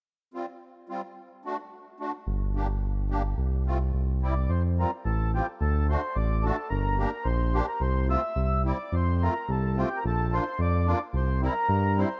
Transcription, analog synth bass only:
\new Staff \with { instrumentName = "Analog synth bass" } { \clef bass \time 2/4 \key f \major \tempo 4 = 108 r2 | r2 | g,,2 | c,4 c,4 |
f,4 a,,4 | d,4 a,,4 | g,,4 bes,,4 | c,4 c,4 |
f,4 c,4 | bes,,4 f,4 | c,4 g,4 | }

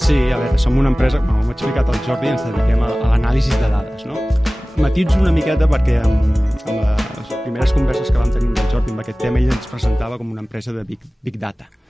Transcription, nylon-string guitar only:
\new Staff \with { instrumentName = "Nylon-string guitar" } { \time 4/4 \key fis \minor \tempo 4 = 95 r8 <b e' gis'>16 r8. <b e' gis'>16 r8. <b e' gis'>16 r8. <b e' gis'>16 r16 | r8 <e' a' cis''>16 r8. <e' a' cis''>16 r8. <e' a' cis''>16 r8. <e' a' cis''>16 r16 | r8 <e' b' cis''>16 r8. <e' b' cis''>16 r8. <e' b' cis''>16 r8. <e' b' cis''>16 r16 | r8 <fis' a' cis''>16 r8. <fis' a' cis''>16 r8. <fis' a' cis''>16 r8. <fis' a' cis''>16 r16 | }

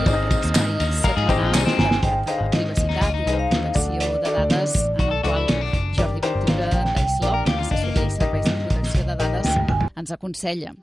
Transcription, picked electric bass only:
\new Staff \with { instrumentName = "Picked electric bass" } { \clef bass \time 4/4 \key aes \lydian \tempo 4 = 122 aes,,8. ees,16 aes,8 ees,8 r16 aes,16 aes,,16 bes,,16 c,16 r16 g,,8 | aes,,8 r16 aes,,16 aes,8 ees,8 d,8 c,8 ees,8 d,8~ | d,8 r16 d,16 d8 a,,8 ces,8 des,8 ces,8 fis,,8 | g,,8 r16 g,,16 aes,,8 bes,,8 c,8 bes,,8 d,8 ges,,8 |
g,,8 r16 g,,16 g,8 bes,,8 c,8 bes,,8 d,8 g,,8 | }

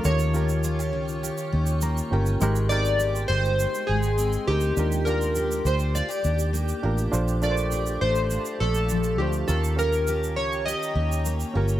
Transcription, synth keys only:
\new Staff \with { instrumentName = "Synth keys" } { \time 4/4 \key ees \lydian \tempo 4 = 102 des''2. r4 | r8 d''4 c''4 aes'4 g'8~ | g'8 bes'4 c''8 d''4 r4 | r8 d''4 c''4 a'4 g'8 |
a'8 bes'4 des''8 ees''4 r4 | }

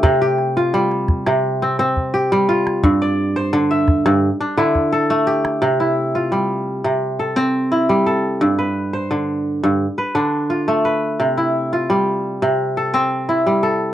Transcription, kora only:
<<
  \new Staff \with { instrumentName = "Kora" } { \time 4/4 \key c \major \tempo 4 = 86 g'16 g'8 f'8. r8. c'8. g'8 f'8~ | f'16 d''8 c''8 e''8. r16 d'16 e'8 a'8 g'8~ | g'16 e'8 f'8. r8. a'16 c'8 e'8 a'8~ | a'16 b'8 c''8. r8. b'16 d'8 f'8 b'8~ |
b'16 e'8 f'8. r8. a'16 c'8 e'8 a'8 | }
  \new Staff \with { instrumentName = "Kora" } { \clef bass \time 4/4 \key c \major c8 r8 g8 r16 c8 r16 c'8 r16 g8 r16 | g,8 r8 d8 r16 g,16 r8 d8 r16 a8 r16 | c8 r8 g8 r16 c8 r16 c'8 r16 g8 r16 | g,8 r8 d8 r16 g,16 r8 d8 r16 a8 r16 |
c8 r8 g8 r16 c8 r16 c'8 r16 g8 r16 | }
>>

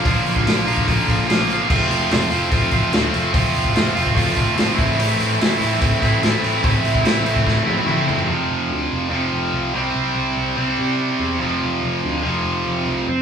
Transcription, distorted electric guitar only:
\new Staff \with { instrumentName = "Distorted electric guitar" } { \time 4/4 \key f \major \tempo 4 = 146 <bes, d f bes f'>4 <d f bes f'>8 <f bes f'>8 <bes, d f bes f'>8 <f bes f'>8 <d f bes f'>4 | <f a c' f'>4 <f a c' f'>8 <a c' f'>8 <f a c' f'>8 <a c' f'>8 <f a c' f'>4 | <f a c' f'>4 <f a c' f'>8 <a c' f'>8 <f a c' f'>8 <a c' f'>8 <f a c' f'>8 <a, e a c' e'>8 | <a, e a c' e'>4 <e a c' e'>8 <a c' e'>8 <a, e a c' e'>8 <a c' e'>8 <e a c' e'>4 |
<a, e a c' e'>4 <e a c' e'>8 <a c' e'>8 <a, e a c' e'>8 <a c' e'>8 <e a c' e'>4 | <f, c f>2 <f, c f>4. <c g c'>8~ | <c g c'>4. <c g c'>2 <f, c f>8~ | <f, c f>4. <f, c f>2 r8 | }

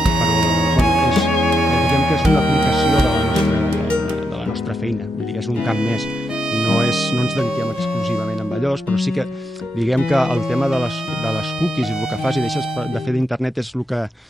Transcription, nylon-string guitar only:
\new Staff \with { instrumentName = "Nylon-string guitar" } { \time 6/8 \key dis \phrygian \tempo 4. = 54 << { gis'8 dis'8 e'2 | <g dis' g' ais'>8 dis'8 g'4 gis'16 ais'16 g'8 | \key gis \minor <gis b fis' b'>4 fis'8 <gis b e'>4 e'8 | <g cis' g' ais'>4 g'8 r4 eis'8 |
r4 ais'8 r4 e'8 | r4 dis'4. g'8 | } \\ { e4. gis8 r8 e8 | dis4. g4. | gis,4. cis4. | dis4. eis4. |
fis4. e4. | dis4. dis4. | } >> }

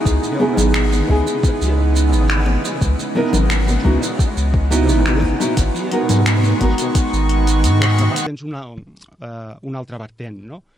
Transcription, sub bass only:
\new Staff \with { instrumentName = "Sub bass" } { \clef bass \time 4/4 \key gis \minor \tempo 4 = 87 cis,16 r8 gis,,8. cis,16 r8 cis,8. gis,,8. r16 | cis,16 r8 gis,,8. cis,16 r8 cis,8. gis,,8. r16 | gis,,16 r8 gis,8. gis,,16 r8 gis,,8. gis,8. r16 | }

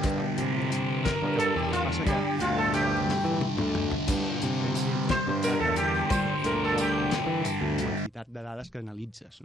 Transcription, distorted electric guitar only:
\new Staff \with { instrumentName = "Distorted electric guitar" } { \clef bass \time 6/8 \key c \mixolydian \tempo 4. = 59 <g, d g>8 <d g>8 <g, d g>8 <d g>8 <g, d g>8 <d g>8 | <g, d g>8 <d g>8 <g, d g>8 <d g>8 <g, d g>8 <d g>8 | <g, d g>8 <d g>8 <g, d g>8 <d g>8 <g, d g>8 <d g>8 | <g, d g>8 <d g>8 <g, d g>8 <d g>8 <g, d g>8 <d g>8 | }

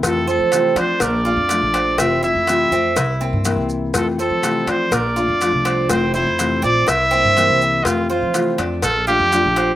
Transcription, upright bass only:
\new Staff \with { instrumentName = "Upright bass" } { \clef bass \time 4/4 \key f \major \tempo 4 = 123 f,8. f8. f8 bes,,8. f,8 bes,,8. | f,,8. f,8. f,8 c,8. g,8 c,8. | f,8. f8. f8 bes,,8. f,8 c,8. | f,,8. f,8. bes,,8 c,8. g,8 c,8. |
f,8. f8. f,8 bes,,8. f,8 bes,,8. | }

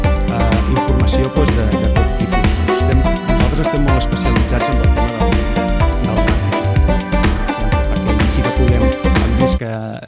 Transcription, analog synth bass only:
\new Staff \with { instrumentName = "Analog synth bass" } { \clef bass \time 4/4 \key c \lydian \tempo 4 = 125 c,16 g,,16 r16 c,16 c,16 c,16 r16 c,16 c,16 c,16 r16 c,16 c,16 c,16 r16 c,16 | e,,16 e,,16 r16 e,,16 e,,16 e,16 r16 e,16 e,,16 e,,16 r16 e,,16 d,,16 d,,16 r16 d,,16 | bes,,16 f,,16 r16 bes,,16 bes,,16 bes,,16 r16 bes,,16 bes,,16 bes,,16 r16 bes,,16 f,,16 f,,16 r16 f,,16 | g,,16 g,,16 r16 g,,16 g,,16 g,16 r16 g,16 g,,16 g,,16 r16 g,,16 d,,16 d,,16 r16 d,,16 |
c,16 g,,16 r16 c,16 c,16 c,16 r16 c,16 c,16 c,16 r16 c,16 c,16 c,16 r16 c,16 | }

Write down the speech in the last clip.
Uh, informació pues, de, de tot tipus. Estem, nosaltres estem molt especialitzats en el tema del, del màrqueting, no? per exemple, perquè allí sí que podem, hem vist que,